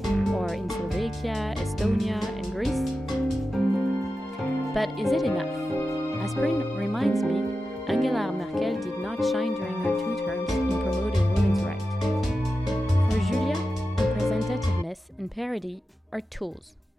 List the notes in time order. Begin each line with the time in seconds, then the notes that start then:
0.04 G1 G3 A#3 F4 A4, kick, cross-stick, closed hi-hat
0.25 G1 A#3 F4 A4, closed hi-hat
0.48 closed hi-hat
0.69 A#3 F4 A4, kick, cross-stick, closed hi-hat
0.90 D2 D3, kick, closed hi-hat
1.13 closed hi-hat
1.35 closed hi-hat
1.56 G1 A#3 F4 A4, kick, cross-stick, closed hi-hat
1.78 G1 G3, kick, closed hi-hat
2.00 G1, closed hi-hat
2.21 A#3 F4 A4, cross-stick, closed hi-hat
2.43 kick, closed hi-hat
2.65 D2 D3 C4 F#4 A#4, kick, closed hi-hat
2.87 closed hi-hat
3.08 C4 F#4 A#4, cross-stick, closed hi-hat
3.30 G#1, kick, closed hi-hat
3.52 G3 C4 F4 A#4 F5 A5 C6
3.73 C4 F4 A#4
4.38 D3 C4 F4 A#4
5.04 C#4 G4 C5
5.25 D#3 D#4 G5 C6 D#6
5.69 C#4 G4 C5
6.13 A#2
6.36 C#4 G4 C5
7.00 G#3 C4 G4 A#4 C6
7.22 C4 G4 A#4
7.88 D#3 C4 G4 A#4
8.53 D4 G#4 C5
8.75 A#3 C5 A#5 D6
9.18 D4 G#4 C5
9.61 F3
9.83 D4 G#4 C5
10.48 C2 C4 E4 A4 D5 E5 A5, kick, cross-stick, closed hi-hat
10.70 E4 A4 D5, closed hi-hat
10.93 closed hi-hat
11.14 G2, kick, cross-stick, closed hi-hat
11.36 G2 G3 E4 A4 D5, kick, closed hi-hat
11.58 closed hi-hat
11.80 closed hi-hat
12.01 D#4 A4 C#5, kick, cross-stick, closed hi-hat
12.23 B1 B3 B4 D#5 C#6, kick, closed hi-hat
12.45 closed hi-hat
12.66 D#4 A4 C#5, cross-stick, closed hi-hat
12.89 F#2, kick, closed hi-hat
13.10 F#2 F#3, kick, closed hi-hat
13.32 F#2 D#4 A4 C#5, closed hi-hat
13.54 cross-stick, closed hi-hat
13.76 kick, closed hi-hat
13.97 A#1 A#3 D4 A4 C5 D5 C6, kick, cross-stick, closed hi-hat
14.19 D4 A4 C5, closed hi-hat
14.41 closed hi-hat
14.63 F2, kick, cross-stick, closed hi-hat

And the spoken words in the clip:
or in Slovakia, Estonia, and Greece. But is it enough? As Prune reminds me, Angela Merkel did not shine during her two terms in promoting women's rights. For Julia, representativeness and parity are tools,